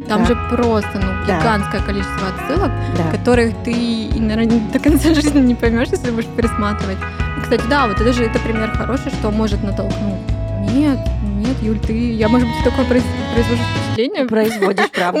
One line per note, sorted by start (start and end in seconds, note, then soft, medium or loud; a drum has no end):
0.00 0.23 F#2 medium
0.00 0.22 D#3 medium
0.00 0.23 B3 medium
0.00 0.23 D#4 medium
0.05 0.22 F#4 medium
0.24 0.56 E2 medium
0.24 0.44 B3 medium
0.24 0.61 E4 medium
0.24 0.61 G#4 medium
0.24 kick loud
0.24 closed hi-hat medium
0.44 1.21 B3 medium
0.63 0.96 F#2 medium
0.63 1.40 E3 medium
0.63 1.77 G#3 medium
0.63 snare loud
0.63 closed hi-hat medium
0.82 1.58 G#4 medium
0.82 0.89 G#4 medium
0.82 0.88 B4 medium
0.82 closed hi-hat medium
1.01 1.35 E2 medium
1.01 1.41 B2 medium
1.01 1.38 G#4 medium
1.01 1.42 B4 medium
1.01 kick loud
1.01 closed hi-hat medium
1.22 1.98 B3 medium
1.40 1.74 D#2 medium
1.40 1.60 G#4 medium
1.40 1.61 C#5 medium
1.40 snare loud
1.40 closed hi-hat medium
1.60 1.77 G#4 medium
1.60 1.97 G#4 medium
1.60 1.99 B4 medium
1.60 closed hi-hat medium
1.78 2.43 C#2 medium
1.78 2.17 C#3 medium
1.78 2.36 F4 medium
1.78 kick loud
1.78 closed hi-hat medium
1.98 2.76 C#4 medium
1.98 2.36 G#4 medium
1.98 2.35 B4 medium
2.17 2.95 F3 medium
2.17 3.32 B3 medium
2.17 snare loud
2.17 closed hi-hat medium
2.37 3.32 F4 medium
2.37 3.11 F4 medium
2.37 3.11 G#4 medium
2.37 closed hi-hat medium
2.56 3.20 G#1 medium
2.56 3.32 G#2 medium
2.56 kick loud
2.56 closed hi-hat medium
2.77 3.32 C#4 medium
2.95 3.14 D#3 medium
2.95 snare loud
2.95 closed hi-hat medium
3.14 3.34 F3 medium
3.14 closed hi-hat medium
3.34 3.98 F#2 medium
3.34 4.86 F#2 medium
3.34 3.73 F#3 medium
3.34 3.72 A3 medium
3.34 3.53 C#4 soft
3.34 3.92 F#4 medium
3.34 kick loud
3.34 closed hi-hat medium
3.54 4.30 C#4 medium
3.73 4.50 F#3 medium
3.73 4.87 A3 medium
3.73 snare loud
3.73 closed hi-hat medium
3.92 4.69 F#4 medium
3.92 closed hi-hat medium
4.11 4.75 C#2 medium
4.11 4.50 C#3 medium
4.11 kick loud
4.11 closed hi-hat medium
4.31 4.86 C#4 medium
4.50 4.92 F#3 medium
4.50 snare loud
4.50 closed hi-hat medium
4.69 4.79 E4 medium
4.69 closed hi-hat medium
4.79 4.88 F#4 medium
4.88 5.52 B1 medium
4.88 5.27 B2 medium
4.88 4.99 E4 medium
4.88 kick loud
4.88 closed hi-hat medium
4.99 5.46 F#4 medium
5.08 5.85 D#4 medium
5.27 6.03 D#3 medium
5.27 6.63 B3 medium
5.27 snare loud
5.27 closed hi-hat medium
5.46 6.24 F#4 medium
5.46 closed hi-hat medium
5.65 6.29 F#1 medium
5.65 6.41 F#2 medium
5.65 kick loud
5.65 closed hi-hat medium
5.86 6.41 D#4 medium
6.04 6.40 D#3 medium
6.04 snare loud
6.04 closed hi-hat medium
6.23 6.43 F#4 medium
6.23 closed hi-hat medium
6.43 7.06 E2 medium
6.43 7.97 E2 medium
6.43 6.79 E4 medium
6.43 7.01 F#4 medium
6.43 6.80 G#4 medium
6.43 kick loud
6.43 closed hi-hat medium
6.63 7.39 B3 medium
6.81 7.96 G#3 medium
6.81 snare loud
6.81 closed hi-hat medium
7.00 7.77 F#4 medium
7.00 7.07 G#4 medium
7.00 7.07 B4 medium
7.00 closed hi-hat medium
7.19 7.53 D#2 medium
7.19 7.59 B2 medium
7.19 7.56 G#4 medium
7.19 7.59 B4 medium
7.19 kick loud
7.19 closed hi-hat medium
7.40 7.97 B3 medium
7.59 7.92 C#2 medium
7.59 7.95 E3 medium
7.59 7.77 G#4 medium
7.59 7.79 C#5 medium
7.59 snare loud
7.59 closed hi-hat medium
7.78 7.95 F#4 medium
7.78 8.15 B4 medium
7.78 8.15 D#5 medium
7.78 closed hi-hat medium
7.96 8.61 B1 medium
7.96 8.36 B2 medium
7.96 8.34 D#3 medium
7.96 8.35 B3 medium
7.96 8.17 C#4 medium
7.96 8.55 F#4 medium
7.96 kick loud
7.96 closed hi-hat medium
8.17 8.93 C#4 medium
8.17 8.53 A4 medium
8.17 8.55 C#5 loud
8.35 9.49 D#3 medium
8.35 9.50 B3 medium
8.35 snare loud
8.35 closed hi-hat medium
8.55 9.50 F#4 medium
8.55 9.29 D#5 medium
8.55 9.28 F#5 medium
8.55 closed hi-hat medium
8.74 9.07 C#2 medium
8.74 9.49 F#2 medium
8.74 kick loud
8.74 closed hi-hat medium
8.94 9.49 C#4 medium
9.13 9.46 B1 medium
9.13 9.32 C#3 medium
9.13 snare loud
9.13 closed hi-hat medium
9.32 9.51 B2 medium
9.32 closed hi-hat medium
9.52 10.15 A1 medium
9.52 10.29 A2 medium
9.52 10.09 E4 medium
9.52 kick loud
9.52 closed hi-hat medium
9.72 10.47 C#4 medium
9.90 10.66 E3 medium
9.90 11.04 A3 medium
9.90 snare loud
9.90 closed hi-hat medium
10.09 10.86 E4 medium
10.09 closed hi-hat medium
10.28 10.62 G#1 medium
10.28 11.05 E2 medium
10.28 kick loud
10.28 closed hi-hat medium
10.48 11.04 C#4 medium
10.67 11.00 A1 medium
10.67 11.04 E3 medium
10.67 snare loud
10.67 closed hi-hat medium
10.87 11.06 E4 medium
10.87 closed hi-hat medium
11.06 11.38 B1 medium
11.06 11.45 B2 medium
11.06 11.63 F#4 medium
11.06 kick loud
11.06 closed hi-hat medium
11.26 12.02 D#4 medium
11.44 11.78 B1 medium
11.44 12.20 D#3 medium
11.44 12.58 B3 medium
11.44 snare loud
11.44 closed hi-hat medium
11.64 12.40 F#4 medium
11.64 closed hi-hat medium
11.83 12.16 C#2 medium
11.83 12.58 F#2 medium
11.83 kick loud
11.83 snare medium
12.03 12.58 D#4 medium
12.21 12.54 D#2 medium
12.21 12.58 D#3 medium
12.21 12.41 D#4 medium
12.21 mid tom medium
12.41 12.65 D#4 medium
12.41 12.58 F#4 medium
12.41 floor tom medium
12.59 13.75 E2 medium
12.59 12.98 E2 medium
12.59 12.83 C#4 loud
12.59 kick loud
12.59 ride medium
12.79 13.00 B3 medium
12.79 13.96 G#4 medium
12.79 ride medium
12.97 13.36 F#2 medium
12.97 13.96 E3 medium
12.97 snare loud
12.97 ride medium
13.01 13.21 B3 medium
13.17 13.55 B3 medium
13.17 13.41 C#4 medium
13.17 ride medium
13.36 13.75 G#2 medium
13.36 13.95 B2 medium
13.36 13.57 E4 loud
13.36 kick loud
13.36 ride medium
13.56 13.96 B3 medium
13.56 13.78 E4 loud
13.56 ride medium
13.75 13.95 G#2 medium
13.75 13.96 A2 loud
13.75 13.96 C#4 loud
13.75 snare loud
13.75 ride medium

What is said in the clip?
Там Так. же просто ну, Да. гигантское количество отсылок, Да. которых ты, наверное, до конца жизни не поймешь, если будешь пересматривать. И, кстати, да, вот это же это пример хороший, что может натолкнуть. Нет, нет, Юль, ты... Я, может быть, такое произ- произвожу впечатление Производишь, правда.